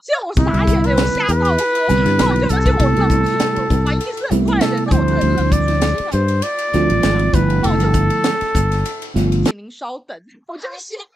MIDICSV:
0, 0, Header, 1, 6, 480
1, 0, Start_track
1, 0, Key_signature, 0, "major"
1, 0, Tempo, 605449
1, 296, Time_signature, 4, 2, 24, 8
1, 7539, End_track
2, 0, Start_track
2, 0, Title_t, "Trumpet"
2, 0, Program_c, 0, 56
2, 302, Note_on_c, 0, 64, 79
2, 678, Note_on_c, 0, 71, 85
2, 690, Note_off_c, 0, 64, 0
2, 1023, Note_off_c, 0, 71, 0
2, 1027, Note_on_c, 0, 71, 100
2, 1980, Note_on_c, 0, 69, 83
2, 1992, Note_off_c, 0, 71, 0
2, 3421, Note_off_c, 0, 69, 0
2, 3659, Note_on_c, 0, 69, 69
2, 3836, Note_off_c, 0, 69, 0
2, 3854, Note_on_c, 0, 74, 54
2, 3896, Note_on_c, 0, 72, 83
2, 3908, Note_off_c, 0, 74, 0
2, 4378, Note_on_c, 0, 74, 81
2, 4390, Note_off_c, 0, 72, 0
2, 4853, Note_off_c, 0, 74, 0
2, 4858, Note_on_c, 0, 72, 73
2, 5099, Note_on_c, 0, 74, 88
2, 5111, Note_off_c, 0, 72, 0
2, 5823, Note_on_c, 0, 71, 76
2, 5835, Note_off_c, 0, 74, 0
2, 6065, Note_on_c, 0, 69, 87
2, 6077, Note_off_c, 0, 71, 0
2, 7289, Note_off_c, 0, 69, 0
2, 7506, Note_on_c, 0, 69, 69
2, 7539, Note_off_c, 0, 69, 0
2, 7539, End_track
3, 0, Start_track
3, 0, Title_t, "Tine electric piano"
3, 0, Program_c, 1, 4
3, 287, Note_on_c, 1, 50, 59
3, 287, Note_on_c, 1, 55, 52
3, 295, Note_on_c, 1, 60, 55
3, 296, Note_on_c, 1, 59, 49
3, 301, Note_on_c, 1, 64, 60
3, 965, Note_off_c, 1, 50, 0
3, 965, Note_off_c, 1, 55, 0
3, 970, Note_off_c, 1, 59, 0
3, 970, Note_off_c, 1, 60, 0
3, 972, Note_off_c, 1, 64, 0
3, 1492, Note_on_c, 1, 50, 62
3, 1496, Note_on_c, 1, 55, 55
3, 1498, Note_on_c, 1, 59, 57
3, 1500, Note_on_c, 1, 60, 55
3, 1505, Note_on_c, 1, 64, 64
3, 1999, Note_off_c, 1, 50, 0
3, 2001, Note_off_c, 1, 55, 0
3, 2002, Note_off_c, 1, 59, 0
3, 2003, Note_off_c, 1, 60, 0
3, 2005, Note_off_c, 1, 64, 0
3, 2212, Note_on_c, 1, 48, 61
3, 2215, Note_on_c, 1, 55, 52
3, 2219, Note_on_c, 1, 57, 51
3, 2223, Note_on_c, 1, 59, 56
3, 2226, Note_on_c, 1, 64, 66
3, 2889, Note_off_c, 1, 48, 0
3, 2891, Note_off_c, 1, 55, 0
3, 2892, Note_off_c, 1, 57, 0
3, 2894, Note_off_c, 1, 59, 0
3, 2896, Note_off_c, 1, 64, 0
3, 3414, Note_on_c, 1, 48, 73
3, 3418, Note_on_c, 1, 57, 66
3, 3419, Note_on_c, 1, 55, 66
3, 3421, Note_on_c, 1, 59, 67
3, 3427, Note_on_c, 1, 64, 81
3, 3883, Note_off_c, 1, 55, 0
3, 3885, Note_off_c, 1, 57, 0
3, 3891, Note_off_c, 1, 64, 0
3, 3892, Note_on_c, 1, 53, 67
3, 3892, Note_on_c, 1, 55, 58
3, 3894, Note_on_c, 1, 57, 57
3, 3897, Note_off_c, 1, 48, 0
3, 3898, Note_on_c, 1, 60, 57
3, 3901, Note_off_c, 1, 59, 0
3, 3901, Note_on_c, 1, 64, 71
3, 4668, Note_off_c, 1, 53, 0
3, 4668, Note_off_c, 1, 55, 0
3, 4669, Note_off_c, 1, 57, 0
3, 4671, Note_off_c, 1, 60, 0
3, 4673, Note_off_c, 1, 64, 0
3, 5338, Note_on_c, 1, 53, 62
3, 5340, Note_on_c, 1, 55, 57
3, 5345, Note_on_c, 1, 57, 56
3, 5346, Note_on_c, 1, 60, 56
3, 5346, Note_on_c, 1, 65, 69
3, 5798, Note_off_c, 1, 53, 0
3, 5803, Note_off_c, 1, 57, 0
3, 5806, Note_on_c, 1, 50, 62
3, 5807, Note_on_c, 1, 53, 57
3, 5812, Note_on_c, 1, 57, 58
3, 5818, Note_on_c, 1, 59, 54
3, 5818, Note_on_c, 1, 64, 66
3, 5819, Note_off_c, 1, 55, 0
3, 5823, Note_off_c, 1, 60, 0
3, 5823, Note_off_c, 1, 65, 0
3, 6584, Note_off_c, 1, 50, 0
3, 6585, Note_off_c, 1, 53, 0
3, 6587, Note_off_c, 1, 57, 0
3, 6590, Note_off_c, 1, 59, 0
3, 6590, Note_off_c, 1, 64, 0
3, 7248, Note_on_c, 1, 50, 73
3, 7252, Note_on_c, 1, 53, 64
3, 7255, Note_on_c, 1, 57, 65
3, 7257, Note_on_c, 1, 59, 67
3, 7259, Note_on_c, 1, 65, 81
3, 7539, Note_off_c, 1, 50, 0
3, 7539, Note_off_c, 1, 53, 0
3, 7539, Note_off_c, 1, 57, 0
3, 7539, Note_off_c, 1, 59, 0
3, 7539, Note_off_c, 1, 65, 0
3, 7539, End_track
4, 0, Start_track
4, 0, Title_t, "Fretless electric bass"
4, 0, Program_c, 2, 35
4, 293, Note_on_c, 2, 36, 76
4, 412, Note_off_c, 2, 36, 0
4, 425, Note_on_c, 2, 36, 62
4, 858, Note_off_c, 2, 36, 0
4, 1020, Note_on_c, 2, 40, 68
4, 1235, Note_off_c, 2, 40, 0
4, 1505, Note_on_c, 2, 36, 76
4, 1619, Note_off_c, 2, 36, 0
4, 1634, Note_on_c, 2, 43, 66
4, 1730, Note_off_c, 2, 43, 0
4, 1744, Note_on_c, 2, 35, 78
4, 1958, Note_off_c, 2, 35, 0
4, 1984, Note_on_c, 2, 36, 78
4, 2198, Note_off_c, 2, 36, 0
4, 2219, Note_on_c, 2, 36, 90
4, 2336, Note_off_c, 2, 36, 0
4, 2359, Note_on_c, 2, 36, 67
4, 2571, Note_off_c, 2, 36, 0
4, 2938, Note_on_c, 2, 36, 70
4, 3155, Note_off_c, 2, 36, 0
4, 3422, Note_on_c, 2, 36, 82
4, 3637, Note_off_c, 2, 36, 0
4, 3896, Note_on_c, 2, 38, 86
4, 4114, Note_off_c, 2, 38, 0
4, 4144, Note_on_c, 2, 38, 79
4, 4260, Note_off_c, 2, 38, 0
4, 4275, Note_on_c, 2, 38, 65
4, 4705, Note_off_c, 2, 38, 0
4, 4864, Note_on_c, 2, 43, 75
4, 5078, Note_off_c, 2, 43, 0
4, 5345, Note_on_c, 2, 38, 69
4, 5460, Note_off_c, 2, 38, 0
4, 5471, Note_on_c, 2, 33, 75
4, 5569, Note_off_c, 2, 33, 0
4, 5584, Note_on_c, 2, 32, 77
4, 5798, Note_off_c, 2, 32, 0
4, 5816, Note_on_c, 2, 31, 84
4, 6033, Note_off_c, 2, 31, 0
4, 6064, Note_on_c, 2, 29, 89
4, 6196, Note_off_c, 2, 29, 0
4, 6196, Note_on_c, 2, 31, 64
4, 6409, Note_off_c, 2, 31, 0
4, 6779, Note_on_c, 2, 31, 66
4, 6994, Note_off_c, 2, 31, 0
4, 7260, Note_on_c, 2, 31, 78
4, 7475, Note_off_c, 2, 31, 0
4, 7539, End_track
5, 0, Start_track
5, 0, Title_t, "Muted fretless electric bass strokes"
5, 913, Note_on_c, 9, 29, 29
5, 992, Note_off_c, 9, 29, 0
5, 2831, Note_on_c, 9, 29, 31
5, 2911, Note_off_c, 9, 29, 0
5, 4755, Note_on_c, 9, 29, 32
5, 4835, Note_off_c, 9, 29, 0
5, 6674, Note_on_c, 9, 29, 31
5, 6753, Note_off_c, 9, 29, 0
5, 7539, End_track
6, 0, Start_track
6, 0, Title_t, "Drums"
6, 291, Note_on_c, 9, 51, 64
6, 293, Note_on_c, 9, 36, 84
6, 371, Note_off_c, 9, 51, 0
6, 372, Note_off_c, 9, 36, 0
6, 428, Note_on_c, 9, 51, 50
6, 508, Note_off_c, 9, 51, 0
6, 534, Note_on_c, 9, 36, 66
6, 535, Note_on_c, 9, 44, 74
6, 614, Note_off_c, 9, 36, 0
6, 615, Note_off_c, 9, 44, 0
6, 666, Note_on_c, 9, 51, 52
6, 745, Note_off_c, 9, 51, 0
6, 773, Note_on_c, 9, 51, 72
6, 776, Note_on_c, 9, 38, 95
6, 852, Note_off_c, 9, 51, 0
6, 856, Note_off_c, 9, 38, 0
6, 910, Note_on_c, 9, 51, 55
6, 989, Note_off_c, 9, 51, 0
6, 1017, Note_on_c, 9, 44, 70
6, 1096, Note_off_c, 9, 44, 0
6, 1149, Note_on_c, 9, 51, 53
6, 1228, Note_off_c, 9, 51, 0
6, 1255, Note_on_c, 9, 51, 74
6, 1335, Note_off_c, 9, 51, 0
6, 1386, Note_on_c, 9, 51, 52
6, 1466, Note_off_c, 9, 51, 0
6, 1497, Note_on_c, 9, 44, 67
6, 1501, Note_on_c, 9, 38, 26
6, 1577, Note_off_c, 9, 44, 0
6, 1581, Note_off_c, 9, 38, 0
6, 1629, Note_on_c, 9, 51, 52
6, 1633, Note_on_c, 9, 38, 23
6, 1708, Note_off_c, 9, 51, 0
6, 1712, Note_off_c, 9, 38, 0
6, 1737, Note_on_c, 9, 51, 70
6, 1741, Note_on_c, 9, 38, 86
6, 1816, Note_off_c, 9, 51, 0
6, 1820, Note_off_c, 9, 38, 0
6, 1869, Note_on_c, 9, 51, 53
6, 1948, Note_off_c, 9, 51, 0
6, 1975, Note_on_c, 9, 44, 71
6, 2054, Note_off_c, 9, 44, 0
6, 2107, Note_on_c, 9, 36, 72
6, 2110, Note_on_c, 9, 51, 51
6, 2186, Note_off_c, 9, 36, 0
6, 2189, Note_off_c, 9, 51, 0
6, 2217, Note_on_c, 9, 36, 84
6, 2218, Note_on_c, 9, 51, 69
6, 2297, Note_off_c, 9, 36, 0
6, 2297, Note_off_c, 9, 51, 0
6, 2351, Note_on_c, 9, 51, 49
6, 2430, Note_off_c, 9, 51, 0
6, 2457, Note_on_c, 9, 36, 69
6, 2460, Note_on_c, 9, 44, 67
6, 2536, Note_off_c, 9, 36, 0
6, 2539, Note_off_c, 9, 44, 0
6, 2586, Note_on_c, 9, 51, 54
6, 2590, Note_on_c, 9, 38, 26
6, 2666, Note_off_c, 9, 51, 0
6, 2670, Note_off_c, 9, 38, 0
6, 2692, Note_on_c, 9, 51, 70
6, 2696, Note_on_c, 9, 38, 96
6, 2772, Note_off_c, 9, 51, 0
6, 2776, Note_off_c, 9, 38, 0
6, 2824, Note_on_c, 9, 51, 54
6, 2904, Note_off_c, 9, 51, 0
6, 2936, Note_on_c, 9, 36, 63
6, 2937, Note_on_c, 9, 44, 73
6, 3015, Note_off_c, 9, 36, 0
6, 3016, Note_off_c, 9, 44, 0
6, 3063, Note_on_c, 9, 51, 48
6, 3143, Note_off_c, 9, 51, 0
6, 3175, Note_on_c, 9, 51, 69
6, 3255, Note_off_c, 9, 51, 0
6, 3307, Note_on_c, 9, 51, 47
6, 3386, Note_off_c, 9, 51, 0
6, 3415, Note_on_c, 9, 44, 68
6, 3494, Note_off_c, 9, 44, 0
6, 3548, Note_on_c, 9, 51, 44
6, 3628, Note_off_c, 9, 51, 0
6, 3653, Note_on_c, 9, 51, 63
6, 3657, Note_on_c, 9, 38, 87
6, 3732, Note_off_c, 9, 51, 0
6, 3736, Note_off_c, 9, 38, 0
6, 3784, Note_on_c, 9, 51, 50
6, 3864, Note_off_c, 9, 51, 0
6, 3893, Note_on_c, 9, 44, 71
6, 3895, Note_on_c, 9, 36, 86
6, 3973, Note_off_c, 9, 44, 0
6, 3974, Note_off_c, 9, 36, 0
6, 4027, Note_on_c, 9, 51, 47
6, 4106, Note_off_c, 9, 51, 0
6, 4132, Note_on_c, 9, 51, 68
6, 4211, Note_off_c, 9, 51, 0
6, 4261, Note_on_c, 9, 51, 53
6, 4341, Note_off_c, 9, 51, 0
6, 4374, Note_on_c, 9, 36, 69
6, 4374, Note_on_c, 9, 44, 78
6, 4453, Note_off_c, 9, 44, 0
6, 4454, Note_off_c, 9, 36, 0
6, 4503, Note_on_c, 9, 51, 54
6, 4507, Note_on_c, 9, 38, 29
6, 4582, Note_off_c, 9, 51, 0
6, 4586, Note_off_c, 9, 38, 0
6, 4610, Note_on_c, 9, 51, 72
6, 4614, Note_on_c, 9, 38, 96
6, 4689, Note_off_c, 9, 51, 0
6, 4693, Note_off_c, 9, 38, 0
6, 4740, Note_on_c, 9, 51, 58
6, 4819, Note_off_c, 9, 51, 0
6, 4848, Note_on_c, 9, 44, 75
6, 4928, Note_off_c, 9, 44, 0
6, 4981, Note_on_c, 9, 51, 53
6, 5060, Note_off_c, 9, 51, 0
6, 5090, Note_on_c, 9, 51, 77
6, 5169, Note_off_c, 9, 51, 0
6, 5220, Note_on_c, 9, 51, 52
6, 5299, Note_off_c, 9, 51, 0
6, 5336, Note_on_c, 9, 44, 69
6, 5340, Note_on_c, 9, 38, 26
6, 5415, Note_off_c, 9, 44, 0
6, 5419, Note_off_c, 9, 38, 0
6, 5468, Note_on_c, 9, 51, 47
6, 5547, Note_off_c, 9, 51, 0
6, 5574, Note_on_c, 9, 51, 74
6, 5578, Note_on_c, 9, 38, 89
6, 5653, Note_off_c, 9, 51, 0
6, 5657, Note_off_c, 9, 38, 0
6, 5703, Note_on_c, 9, 51, 53
6, 5782, Note_off_c, 9, 51, 0
6, 5816, Note_on_c, 9, 36, 88
6, 5816, Note_on_c, 9, 44, 67
6, 5895, Note_off_c, 9, 36, 0
6, 5895, Note_off_c, 9, 44, 0
6, 5945, Note_on_c, 9, 51, 56
6, 6025, Note_off_c, 9, 51, 0
6, 6057, Note_on_c, 9, 51, 74
6, 6136, Note_off_c, 9, 51, 0
6, 6183, Note_on_c, 9, 51, 53
6, 6263, Note_off_c, 9, 51, 0
6, 6292, Note_on_c, 9, 44, 70
6, 6295, Note_on_c, 9, 36, 61
6, 6371, Note_off_c, 9, 44, 0
6, 6375, Note_off_c, 9, 36, 0
6, 6423, Note_on_c, 9, 51, 57
6, 6502, Note_off_c, 9, 51, 0
6, 6531, Note_on_c, 9, 51, 74
6, 6535, Note_on_c, 9, 38, 97
6, 6611, Note_off_c, 9, 51, 0
6, 6615, Note_off_c, 9, 38, 0
6, 6667, Note_on_c, 9, 51, 56
6, 6671, Note_on_c, 9, 38, 28
6, 6746, Note_off_c, 9, 51, 0
6, 6750, Note_off_c, 9, 38, 0
6, 6777, Note_on_c, 9, 36, 57
6, 6780, Note_on_c, 9, 44, 71
6, 6857, Note_off_c, 9, 36, 0
6, 6859, Note_off_c, 9, 44, 0
6, 6910, Note_on_c, 9, 51, 51
6, 6914, Note_on_c, 9, 38, 28
6, 6989, Note_off_c, 9, 51, 0
6, 6993, Note_off_c, 9, 38, 0
6, 7020, Note_on_c, 9, 51, 70
6, 7099, Note_off_c, 9, 51, 0
6, 7150, Note_on_c, 9, 51, 51
6, 7229, Note_off_c, 9, 51, 0
6, 7262, Note_on_c, 9, 44, 67
6, 7266, Note_on_c, 9, 38, 26
6, 7341, Note_off_c, 9, 44, 0
6, 7345, Note_off_c, 9, 38, 0
6, 7388, Note_on_c, 9, 51, 45
6, 7468, Note_off_c, 9, 51, 0
6, 7495, Note_on_c, 9, 51, 65
6, 7499, Note_on_c, 9, 38, 88
6, 7539, Note_off_c, 9, 38, 0
6, 7539, Note_off_c, 9, 51, 0
6, 7539, End_track
0, 0, End_of_file